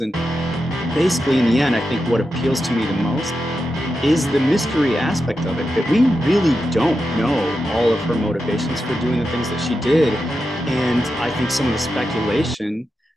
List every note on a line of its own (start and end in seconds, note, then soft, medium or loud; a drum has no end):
0.14 0.51 E1 medium
0.14 0.51 E2 loud
0.14 0.52 B2 loud
0.14 0.53 E3 loud
0.14 cajon bass medium
0.52 0.71 E1 medium
0.52 0.68 E2 medium
0.52 0.68 B2 medium
0.52 cajon slap loud
0.71 0.80 C2 loud
0.71 0.81 C3 loud
0.71 0.81 G3 loud
0.71 cajon bass loud
0.81 0.90 E1 medium
0.81 0.90 E2 medium
0.81 0.90 B2 medium
0.90 1.08 E1 loud
0.90 1.10 E2 loud
0.90 1.10 B2 loud
0.90 1.10 E3 loud
0.90 cajon bass loud
1.08 1.18 E1 medium
1.08 1.20 E2 medium
1.08 1.21 B2 medium
1.20 1.29 F#1 medium
1.20 1.29 F#2 medium
1.20 1.29 C#3 medium
1.20 cajon bass loud
1.29 1.47 G1 medium
1.29 1.48 G2 medium
1.29 1.48 D3 medium
1.29 1.48 G3 loud
1.29 cajon slap loud
1.49 1.57 E1 medium
1.49 1.58 E2 medium
1.49 1.58 B2 medium
1.57 1.66 D2 loud
1.57 1.67 D3 medium
1.57 1.68 A3 loud
1.57 cajon bass loud
1.67 1.94 G1 medium
1.67 1.96 G2 loud
1.67 1.96 D3 loud
1.67 1.96 G3 loud
1.67 cajon bass medium
1.96 2.04 E1 medium
1.96 2.05 E2 medium
1.96 2.05 B2 medium
2.05 2.23 E1 medium
2.05 2.21 E2 medium
2.05 2.21 B2 medium
2.05 cajon slap loud
2.34 2.42 E1 medium
2.34 2.42 E2 medium
2.34 2.43 B2 medium
2.42 2.52 E1 medium
2.42 2.53 E2 medium
2.42 2.53 B2 medium
2.42 cajon bass medium
2.54 2.62 E1 medium
2.54 2.61 E2 medium
2.54 2.62 B2 medium
2.62 2.71 E1 medium
2.62 2.70 E2 medium
2.62 2.72 B2 loud
2.62 cajon bass loud
2.71 muted distorted electric guitar stroke medium
2.71 muted picked electric bass stroke soft
2.81 2.90 G1 loud
2.81 2.90 G2 medium
2.81 2.90 D3 loud
2.81 cajon slap loud
2.90 3.00 E1 medium
2.90 2.99 E2 medium
2.90 2.99 B2 medium
3.00 3.19 E1 medium
3.00 3.15 E2 medium
3.00 3.15 B2 medium
3.17 3.55 E1 loud
3.17 3.56 E2 loud
3.17 3.56 B2 loud
3.17 3.56 E3 loud
3.17 cajon bass loud
3.57 3.75 E1 medium
3.57 3.72 E2 medium
3.57 3.72 B2 medium
3.57 cajon slap loud
3.76 3.86 C2 loud
3.76 3.85 C3 medium
3.76 3.85 G3 loud
3.76 cajon bass loud
3.85 3.95 E1 medium
3.85 3.93 E2 medium
3.85 3.93 B2 medium
3.94 4.13 E1 loud
3.94 4.12 E2 medium
3.94 4.13 B2 loud
3.94 4.14 E3 loud
3.94 cajon bass loud
4.13 4.23 E1 medium
4.13 4.23 E2 medium
4.13 4.23 B2 medium
4.23 4.33 F#1 loud
4.23 4.32 F#2 medium
4.23 4.32 C#3 medium
4.23 cajon bass loud
4.33 4.51 G1 loud
4.33 4.51 G2 loud
4.33 4.51 D3 medium
4.33 4.52 G3 loud
4.33 cajon slap loud
4.52 4.61 E1 medium
4.52 4.62 E2 medium
4.52 4.60 B2 medium
4.60 4.71 D2 loud
4.60 4.69 D3 medium
4.60 4.70 A3 medium
4.60 cajon bass loud
4.70 4.98 G1 medium
4.70 4.98 G2 loud
4.70 4.99 D3 loud
4.70 4.99 G3 loud
4.70 cajon bass loud
5.00 5.09 E1 medium
5.00 5.08 E2 medium
5.00 5.08 B2 medium
5.09 5.27 E1 medium
5.09 5.24 E2 medium
5.09 5.25 B2 medium
5.09 cajon slap loud
5.37 5.47 E1 medium
5.37 5.47 E2 medium
5.37 5.47 B2 medium
5.48 5.57 E1 medium
5.48 5.56 E2 medium
5.48 5.57 B2 medium
5.48 cajon bass loud
5.57 5.66 E1 medium
5.57 5.66 E2 medium
5.57 5.66 B2 medium
5.67 5.76 E1 medium
5.67 5.75 E2 loud
5.67 5.76 B2 loud
5.67 cajon bass loud
5.76 muted distorted electric guitar stroke medium
5.76 muted picked electric bass stroke soft
5.85 5.94 G1 medium
5.85 5.94 G2 loud
5.85 5.94 D3 loud
5.85 cajon slap loud
5.95 6.04 E1 medium
5.95 6.04 E2 medium
5.95 6.04 B2 medium
6.05 6.22 E1 medium
6.05 6.20 E2 medium
6.05 6.20 B2 medium
6.22 6.59 E1 medium
6.22 6.59 E2 loud
6.22 6.59 B2 loud
6.22 6.60 E3 loud
6.22 cajon bass medium
6.61 6.79 E1 medium
6.61 6.76 E2 medium
6.61 6.76 B2 medium
6.61 cajon slap loud
6.80 6.87 C2 loud
6.80 6.89 C3 medium
6.80 6.89 G3 loud
6.80 cajon bass loud
6.88 6.97 E1 medium
6.88 6.98 E2 medium
6.88 6.98 B2 medium
6.99 7.17 E1 loud
6.99 7.17 E2 medium
6.99 7.17 B2 loud
6.99 7.18 E3 medium
6.99 cajon bass loud
7.17 7.26 E1 medium
7.17 7.25 E2 medium
7.17 7.26 B2 medium
7.26 7.36 F#1 loud
7.26 7.35 F#2 medium
7.26 7.36 C#3 loud
7.26 cajon bass loud
7.36 7.53 G1 medium
7.36 7.54 G2 medium
7.36 7.54 D3 loud
7.36 7.55 G3 loud
7.36 cajon slap loud
7.54 7.64 E1 medium
7.54 7.64 E2 medium
7.54 7.64 B2 medium
7.65 7.74 D2 loud
7.65 7.72 D3 medium
7.65 7.74 A3 loud
7.65 cajon bass loud
7.73 8.01 G1 loud
7.73 8.02 G2 loud
7.73 8.02 D3 loud
7.73 8.02 G3 loud
7.73 cajon bass medium
8.02 8.12 E1 medium
8.02 8.11 E2 medium
8.02 8.11 B2 medium
8.12 8.30 E1 medium
8.12 8.28 E2 medium
8.12 8.28 B2 medium
8.12 cajon slap loud
8.40 8.50 E1 medium
8.40 8.48 E2 medium
8.40 8.49 B2 medium
8.49 8.58 E1 medium
8.49 8.58 E2 medium
8.49 8.59 B2 medium
8.49 cajon bass medium
8.58 8.68 E1 medium
8.58 8.68 E2 medium
8.58 8.69 B2 medium
8.69 8.77 E1 loud
8.69 8.78 E2 medium
8.69 8.78 B2 loud
8.69 cajon bass loud
8.77 muted picked electric bass stroke soft
8.77 muted distorted electric guitar stroke medium
8.87 8.97 G1 loud
8.87 8.96 G2 medium
8.87 8.97 D3 loud
8.87 cajon slap loud
8.97 9.06 E1 medium
8.97 9.05 E2 medium
8.97 9.05 B2 medium
9.06 9.24 E1 medium
9.06 9.22 E2 medium
9.06 9.22 B2 medium
9.25 9.61 E1 loud
9.25 9.62 E2 medium
9.25 9.62 B2 loud
9.25 9.63 E3 loud
9.25 cajon bass loud
9.63 9.81 E1 medium
9.63 9.78 E2 medium
9.63 9.79 B2 medium
9.63 cajon slap loud
9.82 9.90 C2 loud
9.82 9.92 C3 medium
9.82 9.92 G3 loud
9.82 cajon bass loud
9.90 10.00 E1 medium
9.90 10.00 E2 medium
9.90 10.01 B2 medium
10.01 10.18 E1 loud
10.01 10.18 E2 loud
10.01 10.19 B2 loud
10.01 10.20 E3 medium
10.01 cajon bass loud
10.19 10.29 E1 medium
10.19 10.28 E2 medium
10.19 10.29 B2 medium
10.29 10.38 F#1 loud
10.29 10.38 F#2 loud
10.29 10.38 C#3 medium
10.29 cajon bass loud
10.38 10.56 G1 medium
10.38 10.57 G2 medium
10.38 10.57 D3 medium
10.38 10.58 G3 loud
10.38 cajon slap loud
10.57 10.66 E1 medium
10.57 10.67 E2 medium
10.57 10.66 B2 medium
10.67 10.77 D2 loud
10.67 10.75 D3 medium
10.67 10.77 A3 medium
10.67 cajon bass loud
10.76 10.95 G1 medium
10.76 10.94 G2 loud
10.76 10.95 D3 loud
10.76 10.96 G3 loud
10.76 cajon bass loud
10.95 11.04 E1 loud
10.95 11.04 E2 medium
10.95 11.03 B2 medium
10.95 cajon bass medium
11.03 11.13 D2 loud
11.03 11.13 D3 medium
11.03 11.14 A3 medium
11.14 11.32 G1 loud
11.14 11.32 G2 medium
11.14 11.33 D3 loud
11.14 11.33 G3 loud
11.14 cajon slap loud
11.33 11.41 E1 medium
11.33 11.42 E2 medium
11.33 11.42 B2 loud
11.33 cajon bass loud
11.42 11.60 C2 medium
11.42 11.61 C3 medium
11.42 11.61 G3 medium
11.42 11.62 C4 loud
11.61 11.89 E1 loud
11.61 11.88 E2 medium
11.61 11.89 B2 medium
11.61 11.89 E3 loud
11.61 cajon bass loud
11.89 12.08 G1 medium
11.89 12.08 G2 medium
11.89 12.08 D3 medium
11.89 12.09 G3 loud
11.89 cajon slap medium
12.09 12.27 E1 medium
12.09 12.27 E2 medium
12.09 12.28 B2 medium
12.09 12.28 E3 loud
12.09 cajon bass loud
12.28 12.38 E1 medium
12.28 12.37 E2 loud
12.28 12.37 B2 loud
12.28 cajon bass medium
12.38 12.54 E1 medium
12.38 12.53 E2 medium
12.38 12.53 B2 medium
12.38 cajon bass medium
12.48 cajon bass medium